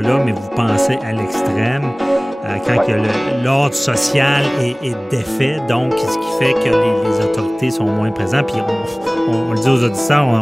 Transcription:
0.03 nylon-string guitar F#2 C#3 F#3 A#3 C#4 F#4
0.19 nylon-string guitar F#3 A#3 C#4 F#4
0.36 muted nylon-string guitar stroke
0.51 nylon-string guitar F#3 A#3 C#4 F#4
0.67 nylon-string guitar F#2 C#3 F#3 A#3 C#4 F#4
0.84 nylon-string guitar F#3 A#3 C#4 F#4
1.00 muted nylon-string guitar stroke
1.16 nylon-string guitar F#3 A#3 C#4 F#4
1.33 nylon-string guitar F#2 C#3 F#3 A#3 C#4 F#4
1.49 nylon-string guitar F#3 A#3 C#4 F#4
1.65 muted nylon-string guitar stroke
1.82 nylon-string guitar F#3 A#3 C#4 F#4
1.99 nylon-string guitar F#2 C#3 F#3 A#3 C#4 F#4
2.16 nylon-string guitar F#3 A#3 C#4 F#4
2.32 muted nylon-string guitar stroke
2.49 nylon-string guitar F#3 A#3 C#4 F#4
2.64 nylon-string guitar B2 F#3 B3 D4 F#4
2.81 nylon-string guitar B3 D4 F#4
2.98 nylon-string guitar B3 D4 F#4
3.04 nylon-string guitar F#3 B3 D4 F#4
3.08 nylon-string guitar F#3 B3 D4 F#4
3.13 nylon-string guitar B2 F#3 B3 D4 F#4
3.30 muted nylon-string guitar stroke
3.62 nylon-string guitar F#3 B3 D4 F#4
3.94 nylon-string guitar B2 F#3 B3 D4 F#4
4.11 nylon-string guitar B3 D4 F#4
4.26 nylon-string guitar B3 D4 F#4
4.34 nylon-string guitar F#3 B3 D4 F#4
4.39 nylon-string guitar F#3 B3 D4 F#4
4.43 nylon-string guitar B2 F#3 B3 D4 F#4
4.59 muted nylon-string guitar stroke
4.92 nylon-string guitar F#3 B3 D4 F#4
5.26 nylon-string guitar A2
5.43 nylon-string guitar C#4
5.58 nylon-string guitar G#4
5.75 nylon-string guitar E3 C#4
5.91 nylon-string guitar A4
6.06 nylon-string guitar E3 B4
6.23 nylon-string guitar C#4
6.32 nylon-string guitar E4
6.41 nylon-string guitar E4
6.45 nylon-string guitar C#5
6.55 nylon-string guitar A2 C#5
6.73 nylon-string guitar B4
6.89 nylon-string guitar E4
7.05 nylon-string guitar E3 A4
7.22 nylon-string guitar G#4
7.37 nylon-string guitar E3 F#4
7.54 nylon-string guitar E4
7.86 nylon-string guitar E3 G3 B3 E4
8.03 nylon-string guitar B3
8.19 nylon-string guitar F#4
8.35 nylon-string guitar G3 B3
8.53 nylon-string guitar G4
8.67 nylon-string guitar B2 A#4
8.99 nylon-string guitar C#4
9.06 nylon-string guitar E4 B4
9.15 nylon-string guitar E3 B4
9.32 nylon-string guitar A#4
9.48 nylon-string guitar C#4
9.56 nylon-string guitar E4
9.65 nylon-string guitar G3 G4
9.82 nylon-string guitar F#4
9.97 nylon-string guitar B2 E4
10.14 nylon-string guitar D3
10.29 nylon-string guitar E3

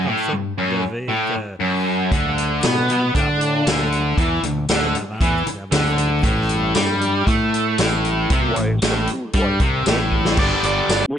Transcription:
0.07 distorted electric guitar A2
0.32 distorted electric guitar G2
0.58 distorted electric guitar F#2
1.08 distorted electric guitar A2
1.34 muted overdriven electric guitar stroke, muted distorted electric guitar stroke
1.61 distorted electric guitar F#2
2.12 fingered electric bass D2, distorted electric guitar D3, kick, closed hi-hat
2.38 closed hi-hat
2.63 fingered electric bass B2, distorted electric guitar B3, snare, closed hi-hat, tambourine
2.90 closed hi-hat
3.15 fingered electric bass D3, distorted electric guitar D4, kick, closed hi-hat
3.41 closed hi-hat
3.67 fingered electric bass D2, distorted electric guitar D3, snare, closed hi-hat, tambourine
3.92 closed hi-hat
4.17 fingered electric bass E2, distorted electric guitar E3, kick, closed hi-hat
4.43 fingered electric bass D2, distorted electric guitar D3, closed hi-hat
4.69 fingered electric bass D2, distorted electric guitar D3, snare, closed hi-hat, tambourine
4.95 closed hi-hat
5.21 fingered electric bass E2, distorted electric guitar E3, kick, closed hi-hat
5.47 muted fingered electric bass stroke, muted distorted electric guitar stroke, muted overdriven electric guitar stroke, closed hi-hat
5.71 fingered electric bass D2, distorted electric guitar D3, snare, closed hi-hat, tambourine
5.98 closed hi-hat
6.23 fingered electric bass A1, distorted electric guitar A2, kick, closed hi-hat
6.49 closed hi-hat
6.75 fingered electric bass G2, distorted electric guitar G3, snare, closed hi-hat, tambourine
7.01 closed hi-hat
7.27 fingered electric bass A2, distorted electric guitar A3, kick, closed hi-hat
7.54 closed hi-hat
7.78 fingered electric bass A1, distorted electric guitar A2, snare, closed hi-hat, tambourine
8.05 closed hi-hat
8.30 fingered electric bass C2, distorted electric guitar C3, kick, closed hi-hat
8.56 fingered electric bass A1, distorted electric guitar A2, closed hi-hat
8.82 fingered electric bass A1, distorted electric guitar A2, snare, closed hi-hat, tambourine
9.07 closed hi-hat
9.33 fingered electric bass G2, distorted electric guitar G3, kick, closed hi-hat
9.60 fingered electric bass C2, distorted electric guitar C3, kick, closed hi-hat
9.86 fingered electric bass A1, distorted electric guitar A2, snare, closed hi-hat, tambourine
10.12 kick
10.25 snare
10.37 fingered electric bass G1, distorted electric guitar G2 D3 G3 B3 D4, lead electric guitar D5, kick, crash
10.63 fingered electric bass G1, lead electric guitar D5, closed hi-hat
10.89 fingered electric bass G1, distorted electric guitar D3 G3 B3 D4, snare, closed hi-hat, tambourine

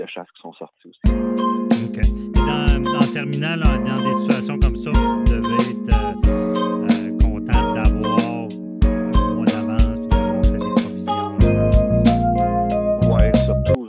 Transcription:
1.04 clean electric guitar G#3 A#3 F4, kick, closed hi-hat
1.08 clean electric guitar G#4 C5
1.37 clean electric guitar C5, closed hi-hat
1.70 snare, closed hi-hat
2.03 kick, closed hi-hat
2.34 clean electric guitar G#3 A#3 F4 G#4 A#4, kick, closed hi-hat
2.38 clean electric guitar C5
2.68 kick, closed hi-hat
2.86 clean electric guitar C5
3.00 snare, closed hi-hat
3.33 closed hi-hat
3.63 clean electric guitar G#3 A#3 F4 G#4, kick, closed hi-hat
3.68 clean electric guitar C5
3.96 clean electric guitar C5, closed hi-hat
4.29 snare, closed hi-hat
4.62 kick, closed hi-hat
4.91 clean electric guitar G#3 A#3 F4 G#4 A#4, kick, closed hi-hat
4.96 clean electric guitar C5
5.26 kick, closed hi-hat
5.44 clean electric guitar C5
5.59 snare, closed hi-hat
5.92 clean electric guitar G#4, kick, closed hi-hat
6.23 clean electric guitar F#3 A#3 D#4 G#4, kick, closed hi-hat
6.27 clean electric guitar C#5
6.55 clean electric guitar C5, closed hi-hat
6.89 snare, closed hi-hat
7.20 kick, closed hi-hat
7.51 clean electric guitar F#3 A#3 D#4 A#4, kick, closed hi-hat
7.56 clean electric guitar G#4 C#5
7.85 kick, closed hi-hat
8.04 clean electric guitar C5
8.17 snare, closed hi-hat
8.50 closed hi-hat
8.82 clean electric guitar F#3 A#3 D#4 G#4 C#5, kick, closed hi-hat
9.13 clean electric guitar C5, kick, closed hi-hat
9.46 clean electric guitar A#3 D#4 G#4 C#5, snare, closed hi-hat
9.79 kick, closed hi-hat
10.11 clean electric guitar F#3 A#3 D#4 G#4 A#4 C#5, kick, closed hi-hat
10.43 kick, closed hi-hat
10.61 clean electric guitar C5
10.76 snare, closed hi-hat
11.07 clean electric guitar D#4 G#4 C#5, closed hi-hat
11.38 picked electric bass G#1, reed electric piano G#3 C4 F4, clean electric guitar G#3 A#3 F4 G#4 C5, kick, closed hi-hat
11.43 reed electric piano A#4, vibraphone D#5
11.72 kick, closed hi-hat
11.90 picked electric bass A#1
12.05 vibraphone F5, snare, closed hi-hat
12.35 clean electric guitar C5, closed hi-hat
12.40 clean electric guitar F4 G#4
12.70 vibraphone D#5, closed hi-hat
13.02 picked electric bass A#1, closed hi-hat
13.19 kick
13.34 picked electric bass C2, snare, closed hi-hat
13.66 picked electric bass F#1, clean electric guitar F4 G#4 C5, vibraphone C5, closed hi-hat

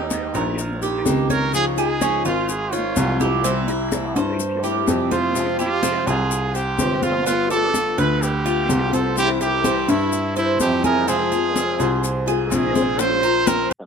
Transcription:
Already playing: grand piano D#2, cuban tres D#4
0.10 steel-string acoustic guitar D#3 A#3 D#4 G4, high conga, maracas
0.34 grand piano A#1, steel-string acoustic guitar A#3 D#4 G4, cuban tres A#4, high conga, maracas
0.58 muted steel-string acoustic guitar stroke, high conga, maracas
0.81 steel-string acoustic guitar A#3 D#4 G4, cuban tres G4, high conga, maracas
1.05 grand piano C#2, steel-string acoustic guitar D#3 A#3 D#4 G4, high conga, maracas
1.30 trumpet A#4, cuban tres C#5, high conga, maracas
1.52 steel-string acoustic guitar C#3 F3 G#3 D#4 F4, trumpet G#4, high conga, maracas
1.76 steel-string acoustic guitar G#3 D#4 F4, cuban tres G#4, trumpet G#4, high conga, maracas
2.00 steel-string acoustic guitar C#3 F3 G#3 D#4 F4, cuban tres C#4, high conga, maracas
2.24 grand piano G#1, steel-string acoustic guitar G#3 D#4 F4, cuban tres F4, trumpet F4, high conga, maracas
2.48 trumpet G#4, muted steel-string acoustic guitar stroke, high conga, maracas
2.71 steel-string acoustic guitar G#3 D#4 F4, trumpet F4, cuban tres C#5, high conga, maracas
2.96 grand piano C2, steel-string acoustic guitar F3 G#3 D#4 F4, high conga, maracas
3.20 trumpet E4, cuban tres G4, high conga, maracas
3.43 steel-string acoustic guitar C3 E3 G3 C4 E4, cuban tres C4, high conga, maracas
3.67 steel-string acoustic guitar G3 C4 E4, cuban tres E4, high conga, maracas
3.91 steel-string acoustic guitar C3 E3 G3 C4 E4, high conga, maracas
4.15 grand piano G2, steel-string acoustic guitar G3 C4 E4, cuban tres C5, high conga, maracas
4.39 muted steel-string acoustic guitar stroke, high conga, maracas
4.63 steel-string acoustic guitar G3 C4 E4, cuban tres G4, high conga, maracas
4.86 grand piano F2, steel-string acoustic guitar C3 E3 G3 C4 E4, high conga, maracas
5.11 trumpet F4, cuban tres C5, high conga, maracas
5.34 steel-string acoustic guitar C3 F3 G#3 C4 G4, high conga, maracas
5.58 steel-string acoustic guitar G#3 C4 G4, trumpet F4, cuban tres G4, high conga, maracas
5.82 steel-string acoustic guitar C3 F3 G#3 C4 G4, cuban tres C4, high conga, maracas
6.06 grand piano C2, steel-string acoustic guitar G#3 C4 G4, cuban tres F4, trumpet G#4, high conga, maracas
6.30 muted steel-string acoustic guitar stroke, high conga, maracas
6.54 steel-string acoustic guitar G#3 C4 G4, trumpet G4, cuban tres C5, high conga, maracas
6.77 grand piano G1, steel-string acoustic guitar C3 F3 G#3 C4 G4, high conga, maracas
7.02 cuban tres F4, trumpet F4, high conga, maracas
7.25 steel-string acoustic guitar G3 B3 F4, cuban tres B3, trumpet F4, high conga, maracas
7.50 cuban tres D4, steel-string acoustic guitar F4, trumpet A4, high conga, maracas
7.73 steel-string acoustic guitar G3 B3 F4, high conga, maracas
7.97 grand piano D2, steel-string acoustic guitar F4, cuban tres B4, trumpet B4, high conga, maracas
8.21 trumpet G4, muted steel-string acoustic guitar stroke, high conga, maracas
8.44 steel-string acoustic guitar B3 F4, cuban tres F4, high conga, maracas
8.68 grand piano C2, steel-string acoustic guitar G3 B3 F4, high conga, maracas
8.93 trumpet A4, cuban tres C5, high conga, maracas
9.16 steel-string acoustic guitar C3 E3 G3 C4 E4, trumpet G4, high conga, maracas
9.40 steel-string acoustic guitar G3 C4 E4, cuban tres G4, trumpet G4, high conga, maracas
9.63 steel-string acoustic guitar C3 E3 G3 C4 E4, cuban tres C4, high conga, maracas
9.88 grand piano G2, steel-string acoustic guitar G3 C4 E4, cuban tres E4, trumpet E4, high conga, maracas
10.11 muted steel-string acoustic guitar stroke, high conga, maracas
10.35 steel-string acoustic guitar G3 C4 E4, trumpet E4, cuban tres C5, high conga, maracas
10.59 grand piano F2, steel-string acoustic guitar C3 E3 G3 C4 E4, trumpet G4, high conga, maracas
10.84 cuban tres G#4, trumpet A#4, high conga, maracas
11.08 steel-string acoustic guitar C3 F3 G#3 C4 F4, cuban tres C4, trumpet G#4, high conga, maracas
11.31 steel-string acoustic guitar G#3 C4 F4, cuban tres F4, high conga, maracas
11.55 steel-string acoustic guitar C3 F3 G#3 C4 F4, high conga, maracas
11.79 grand piano C2, steel-string acoustic guitar G#3 C4 F4, cuban tres C5, high conga, maracas
12.03 muted steel-string acoustic guitar stroke, high conga, maracas
12.26 steel-string acoustic guitar G#3 C4 F4, cuban tres G#4, high conga, maracas
12.50 grand piano A#1, steel-string acoustic guitar C3 F3 G#3 C4 F4, trumpet G#4, high conga, maracas
12.75 cuban tres C5, high conga, maracas
12.99 steel-string acoustic guitar F3 A#3 C#4 F4 C5, trumpet C5, high bongo, high conga, maracas
13.22 steel-string acoustic guitar C#4 F4 C5, cuban tres A#4, high bongo, high conga, maracas
13.46 steel-string acoustic guitar F3 A#3 C#4 F4 C5, cuban tres C4, trumpet A#4, high bongo, high conga, maracas

